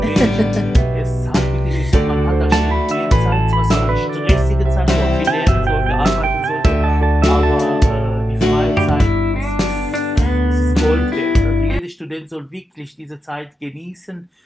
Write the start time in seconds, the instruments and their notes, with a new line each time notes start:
Already playing: steel-string acoustic guitar G2, grand piano G4 B4 D5, pedal steel guitar G4 B4 D5
0.16 upright bass A1, steel-string acoustic guitar D3 G3 B3 G4, grand piano G4 B4 D5, snare, closed hi-hat
0.53 closed hi-hat
0.75 upright bass B1, steel-string acoustic guitar B2, grand piano G4 B4 E5, kick, closed hi-hat
1.34 upright bass C2, steel-string acoustic guitar C3, grand piano G4 B4 D5, snare, closed hi-hat
1.93 upright bass D2, steel-string acoustic guitar D3, grand piano F#4 A4 D5, pedal steel guitar G4 A4 D5, kick, closed hi-hat
2.14 pedal steel guitar F#4
2.30 grand piano F#4 A4 C5
2.52 steel-string acoustic guitar D3 A3 D4 F#4, grand piano F#4 A4 D5, pedal steel guitar A5, snare, closed hi-hat
2.71 pedal steel guitar B5
2.89 pedal steel guitar E5, closed hi-hat
3.11 upright bass A1, steel-string acoustic guitar E3, grand piano F#4 A4 D5, pedal steel guitar B4, kick, closed hi-hat
3.32 pedal steel guitar A5
3.53 pedal steel guitar B5
3.70 steel-string acoustic guitar D3, grand piano F#4 A4 B4, pedal steel guitar E5, snare, closed hi-hat
3.89 pedal steel guitar B4
4.09 pedal steel guitar D5
4.29 upright bass C2, steel-string acoustic guitar C3, grand piano G4 C5 E5, kick, closed hi-hat
4.65 grand piano G4 C5 E5
4.88 steel-string acoustic guitar E3 G3 C4 E4, pedal steel guitar F#4 C5 E5, grand piano G4 C5 E5, snare, closed hi-hat
5.08 pedal steel guitar G4
5.24 steel-string acoustic guitar C4 E4, pedal steel guitar A5, closed hi-hat
5.46 upright bass G1, steel-string acoustic guitar B2, grand piano G4 C5 E5, pedal steel guitar E5, kick, closed hi-hat
5.67 pedal steel guitar G5
5.86 pedal steel guitar A5
6.05 steel-string acoustic guitar C3, grand piano G4 C5 E5, pedal steel guitar E5, snare, closed hi-hat
6.24 pedal steel guitar G5
6.44 pedal steel guitar A5
6.64 upright bass D2, steel-string acoustic guitar D3, grand piano F#4 A4 D5, pedal steel guitar G4 A4 E5, kick, closed hi-hat
6.84 pedal steel guitar F#4 A5
6.93 pedal steel guitar D5
7.00 grand piano F#4 A4 D5, pedal steel guitar A5
7.22 steel-string acoustic guitar D3 A3 D4 F#4, grand piano F#4 A4 D5, pedal steel guitar E5, snare, closed hi-hat
7.43 pedal steel guitar A5
7.59 pedal steel guitar A5, closed hi-hat
7.82 upright bass A1, steel-string acoustic guitar A2, grand piano F#4 A4 D5, kick, closed hi-hat
8.41 steel-string acoustic guitar D3 A3 D4 F#4, grand piano F#4 A4 D5 F#5, snare
8.77 pedal steel guitar G4, grand piano B5, mid tom
8.89 floor tom
9.00 upright bass G1, steel-string acoustic guitar G2, pedal steel guitar E4, kick, closed hi-hat
9.36 pedal steel guitar D4
9.59 steel-string acoustic guitar D3 G3 B3 G4, snare, closed hi-hat
9.94 pedal steel guitar D4, closed hi-hat
10.16 upright bass D2, steel-string acoustic guitar D3, pedal steel guitar B3, kick, closed hi-hat
10.76 steel-string acoustic guitar D3 G3 B3 G4, pedal steel guitar B3, snare, closed hi-hat
11.12 steel-string acoustic guitar B3 G4, pedal steel guitar E4
11.35 upright bass G1, steel-string acoustic guitar G2, kick, closed hi-hat
11.70 pedal steel guitar D4